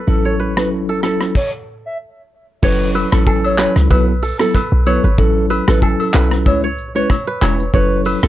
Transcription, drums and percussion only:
0.57 cross-stick loud
1.03 cross-stick medium
1.21 cross-stick medium
1.35 kick loud
1.35 crash medium
2.63 kick loud
2.63 crash loud
2.94 high agogo medium
2.94 shaker medium
3.12 cross-stick loud
3.12 shaker medium
3.27 kick loud
3.27 low woodblock medium
3.27 shaker medium
3.45 high agogo medium
3.59 cross-stick loud
3.59 clap loud
3.59 shaker medium
3.76 cross-stick medium
3.76 shaker medium
3.91 kick loud
3.91 high agogo medium
3.91 shaker medium
4.23 open hi-hat medium
4.23 shaker medium
4.39 cross-stick medium
4.39 shaker medium
4.54 kick medium
4.54 hi-hat pedal medium
4.54 high agogo medium
4.54 shaker medium
4.87 high agogo medium
4.87 shaker medium
5.04 shaker medium
5.18 kick loud
5.18 shaker medium
5.50 high agogo medium
5.50 shaker medium
5.67 cross-stick loud
5.67 shaker medium
5.82 kick loud
5.82 low woodblock medium
5.82 shaker medium
6.00 high agogo medium
6.14 cross-stick loud
6.14 clap loud
6.14 shaker medium
6.31 cross-stick medium
6.31 shaker medium
6.46 kick loud
6.46 high agogo medium
6.46 shaker medium
6.78 shaker medium
6.96 shaker medium
7.10 kick medium
7.10 cross-stick medium
7.10 high agogo medium
7.10 shaker medium
7.42 cross-stick loud
7.42 clap loud
7.42 high agogo medium
7.42 shaker medium
7.59 shaker medium
7.74 kick loud
7.74 shaker medium
8.05 open hi-hat medium
8.05 high agogo medium
8.05 shaker medium
8.23 cross-stick loud
8.23 shaker medium

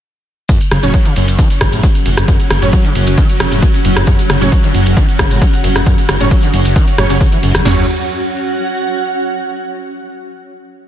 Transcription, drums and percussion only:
0.49 kick loud
0.49 closed hi-hat medium
0.49 shaker medium
0.61 closed hi-hat medium
0.61 shaker soft
0.71 cross-stick medium
0.71 open hi-hat loud
0.71 ride medium
0.83 closed hi-hat medium
0.83 shaker medium
0.94 kick loud
0.94 closed hi-hat medium
0.94 shaker medium
1.06 closed hi-hat medium
1.06 shaker soft
1.16 open hi-hat medium
1.16 ride medium
1.28 closed hi-hat medium
1.28 shaker medium
1.39 kick loud
1.39 closed hi-hat medium
1.39 shaker medium
1.50 closed hi-hat medium
1.50 shaker soft
1.61 kick medium
1.61 cross-stick medium
1.61 open hi-hat loud
1.61 ride medium
1.73 closed hi-hat medium
1.73 shaker medium
1.83 kick loud
1.83 closed hi-hat medium
1.83 shaker medium
1.95 closed hi-hat medium
1.95 shaker soft
2.06 open hi-hat loud
2.06 ride medium
2.17 cross-stick medium
2.17 closed hi-hat medium
2.17 shaker medium
2.28 kick loud
2.28 closed hi-hat medium
2.28 shaker soft
2.40 closed hi-hat medium
2.40 shaker soft
2.51 cross-stick medium
2.51 open hi-hat loud
2.51 ride medium
2.62 closed hi-hat medium
2.62 shaker medium
2.73 kick loud
2.73 closed hi-hat medium
2.73 shaker medium
2.85 closed hi-hat medium
2.85 shaker soft
2.95 open hi-hat medium
2.95 ride medium
3.07 closed hi-hat medium
3.07 shaker medium
3.18 kick loud
3.18 closed hi-hat medium
3.18 shaker medium
3.30 closed hi-hat medium
3.30 shaker soft
3.40 cross-stick medium
3.40 open hi-hat loud
3.40 ride medium
3.52 closed hi-hat medium
3.52 shaker medium
3.62 kick loud
3.62 closed hi-hat medium
3.62 shaker soft
3.74 closed hi-hat medium
3.74 shaker soft
3.85 open hi-hat loud
3.85 ride medium
3.96 cross-stick medium
3.96 closed hi-hat medium
3.96 shaker medium
4.07 kick loud
4.07 closed hi-hat medium
4.07 shaker medium
4.19 closed hi-hat medium
4.19 shaker soft
4.30 cross-stick medium
4.30 open hi-hat loud
4.30 ride medium
4.41 closed hi-hat medium
4.41 shaker medium
4.52 kick loud
4.52 closed hi-hat medium
4.52 shaker medium
4.64 closed hi-hat medium
4.64 shaker soft
4.75 open hi-hat loud
4.75 ride medium
4.86 closed hi-hat medium
4.86 shaker medium
4.97 kick loud
4.97 closed hi-hat medium
4.97 shaker soft
5.09 closed hi-hat medium
5.09 shaker soft
5.19 kick medium
5.19 cross-stick medium
5.19 open hi-hat loud
5.19 ride medium
5.31 closed hi-hat medium
5.31 shaker medium
5.42 kick loud
5.42 closed hi-hat medium
5.42 shaker soft
5.53 closed hi-hat medium
5.53 shaker soft
5.64 open hi-hat loud
5.64 ride medium
5.76 cross-stick medium
5.76 closed hi-hat medium
5.76 shaker medium
5.86 kick loud
5.86 closed hi-hat medium
5.86 shaker medium
5.98 closed hi-hat medium
5.98 shaker soft
6.09 cross-stick medium
6.09 open hi-hat loud
6.09 ride medium
6.21 closed hi-hat medium
6.21 shaker medium
6.31 kick loud
6.31 closed hi-hat medium
6.31 shaker medium
6.43 closed hi-hat medium
6.43 shaker soft
6.54 open hi-hat loud
6.54 ride medium
6.65 closed hi-hat medium
6.65 shaker medium
6.76 kick loud
6.76 closed hi-hat medium
6.76 shaker medium
6.88 closed hi-hat medium
6.88 shaker soft
6.98 cross-stick loud
6.98 open hi-hat loud
6.98 ride medium
7.10 closed hi-hat medium
7.10 shaker medium
7.21 kick loud
7.21 closed hi-hat medium
7.21 shaker soft
7.32 closed hi-hat medium
7.32 shaker soft
7.43 open hi-hat loud
7.43 ride medium
7.55 cross-stick medium
7.55 closed hi-hat medium
7.55 shaker medium
7.65 snare loud
7.65 floor tom loud
7.65 crash medium

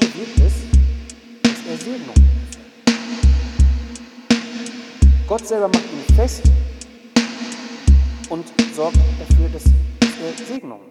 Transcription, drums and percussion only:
0.02 snare medium
0.02 closed hi-hat medium
0.38 kick medium
0.38 closed hi-hat soft
0.73 kick medium
0.73 closed hi-hat medium
1.09 closed hi-hat soft
1.44 snare medium
1.44 closed hi-hat medium
1.81 closed hi-hat soft
2.16 kick loud
2.16 closed hi-hat medium
2.52 closed hi-hat soft
2.87 snare medium
2.87 closed hi-hat medium
3.23 kick medium
3.23 closed hi-hat soft
3.59 kick medium
3.59 closed hi-hat medium
3.95 closed hi-hat soft
4.31 snare medium
4.31 closed hi-hat medium
4.66 closed hi-hat soft
5.02 kick medium
5.02 closed hi-hat medium
5.38 closed hi-hat soft
5.73 snare medium
5.73 closed hi-hat medium
6.09 kick medium
6.09 closed hi-hat medium
6.45 kick medium
6.45 closed hi-hat medium
6.81 closed hi-hat soft
7.16 snare medium
7.16 closed hi-hat medium
7.52 closed hi-hat soft
7.87 kick medium
7.87 closed hi-hat medium
8.24 closed hi-hat soft
8.59 snare medium
8.59 closed hi-hat medium
8.94 kick medium
8.94 closed hi-hat medium
9.30 kick medium
9.30 closed hi-hat medium
9.66 kick medium
9.66 closed hi-hat soft
10.02 snare medium
10.02 closed hi-hat medium
10.38 closed hi-hat soft

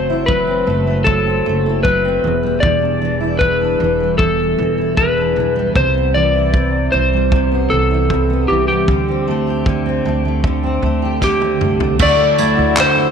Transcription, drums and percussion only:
0.28 kick medium
1.07 kick loud
1.85 kick medium
2.63 kick loud
3.41 kick medium
4.19 kick loud
4.97 kick medium
5.76 kick loud
6.54 kick medium
7.32 kick loud
8.10 kick medium
8.88 kick loud
9.66 kick loud
10.44 kick medium
11.22 kick medium
11.22 snare soft
11.42 high tom medium
11.61 mid tom medium
11.80 floor tom medium
11.99 kick loud
11.99 crash loud
12.38 tambourine medium
12.77 clap loud

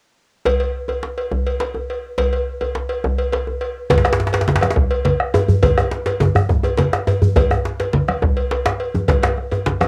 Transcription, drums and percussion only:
0.45 cowbell medium
0.45 djembe slap medium
0.45 djembe tone medium
0.45 djembe bass medium
0.60 cowbell soft
0.88 cowbell soft
0.88 djembe tone soft
1.03 djembe slap medium
1.18 cowbell soft
1.32 djembe slap soft
1.32 djembe tone medium
1.32 djembe bass medium
1.47 cowbell soft
1.60 cowbell soft
1.60 djembe slap medium
1.75 djembe tone soft
1.90 cowbell soft
2.18 cowbell medium
2.18 djembe slap medium
2.18 djembe tone medium
2.18 djembe bass medium
2.33 cowbell soft
2.61 cowbell soft
2.61 djembe tone soft
2.75 djembe slap medium
2.89 cowbell soft
3.04 djembe slap soft
3.04 djembe tone medium
3.04 djembe bass medium
3.19 cowbell soft
3.33 cowbell soft
3.33 djembe slap medium
3.47 djembe tone soft
3.61 cowbell soft
3.90 bombo low medium
3.90 cowbell medium
3.90 djembe slap medium
3.90 djembe tone medium
3.90 low conga medium
3.90 djembe bass medium
3.98 djembe slap medium
4.05 bombo rim medium
4.05 cowbell medium
4.05 djembe slap medium
4.13 djembe slap loud
4.20 djembe slap medium
4.27 djembe slap medium
4.33 cowbell medium
4.33 djembe slap medium
4.41 djembe slap medium
4.48 djembe slap medium
4.48 low conga medium
4.56 djembe slap medium
4.61 bombo rim medium
4.61 cowbell soft
4.61 djembe slap medium
4.61 high conga soft
4.71 djembe slap medium
4.76 bombo low medium
4.76 djembe slap soft
4.76 djembe tone medium
4.76 djembe bass medium
4.91 cowbell soft
4.91 djembe slap soft
5.05 cowbell medium
5.05 djembe slap medium
5.05 low conga medium
5.20 bombo rim medium
5.34 cowbell medium
5.34 djembe tone loud
5.48 high conga medium
5.48 djembe bass medium
5.63 bombo low medium
5.63 cowbell medium
5.63 djembe slap medium
5.63 djembe tone medium
5.63 djembe bass medium
5.63 low conga medium
5.77 bombo rim medium
5.77 cowbell medium
5.77 djembe tone medium
5.91 djembe slap medium
6.06 cowbell soft
6.06 djembe slap medium
6.20 djembe slap medium
6.20 djembe tone medium
6.20 low conga medium
6.35 bombo rim medium
6.35 high conga medium
6.35 djembe bass medium
6.49 bombo low medium
6.49 djembe slap soft
6.49 djembe tone medium
6.49 djembe bass medium
6.63 cowbell soft
6.63 djembe slap soft
6.63 djembe tone medium
6.77 cowbell soft
6.77 djembe slap medium
6.77 low conga medium
6.93 bombo rim medium
6.93 djembe slap medium
7.07 cowbell soft
7.07 djembe tone loud
7.22 high conga medium
7.22 djembe bass medium
7.36 bombo low medium
7.36 cowbell medium
7.36 djembe slap medium
7.36 djembe tone medium
7.36 djembe bass medium
7.36 low conga medium
7.51 bombo rim medium
7.51 djembe tone medium
7.65 djembe slap medium
7.80 cowbell soft
7.80 djembe slap medium
7.93 djembe slap medium
7.93 low conga medium
8.08 bombo rim medium
8.08 cowbell soft
8.08 high conga medium
8.22 bombo low medium
8.22 djembe slap soft
8.22 djembe tone medium
8.22 djembe bass medium
8.37 cowbell soft
8.37 djembe slap soft
8.51 cowbell soft
8.51 djembe slap medium
8.66 bombo rim medium
8.66 djembe slap medium
8.80 cowbell soft
8.94 high conga medium
8.94 djembe tone medium
9.08 bombo rim soft
9.08 bombo low medium
9.08 cowbell medium
9.08 djembe slap medium
9.08 djembe tone medium
9.08 low conga medium
9.08 djembe bass medium
9.23 bombo rim medium
9.23 cowbell soft
9.23 djembe slap loud
9.23 djembe slap soft
9.37 bombo rim soft
9.37 djembe slap soft
9.37 high conga soft
9.51 cowbell soft
9.51 djembe slap soft
9.51 djembe tone medium
9.66 djembe slap medium
9.66 low conga medium
9.81 bombo rim medium
9.81 cowbell soft
9.81 djembe slap medium
9.81 high conga medium

